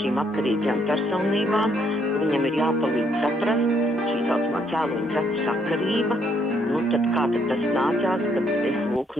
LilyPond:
\new Staff \with { instrumentName = "Clean electric guitar" } { \clef bass \time 4/4 \key bes \mixolydian \tempo 4 = 107 aes,8 ees8 aes8 c'8 ees8 aes8 c'8 aes8 | ees8 bes8 d'8 f'16 g'16 bes8 d'8 g'8 d'8 | f,8 ees8 aes8 c'8 ees8 aes8 c'8 bes,8 | bes,8 f8 aes8 d'8 f8 aes8 d'8 aes,8 | }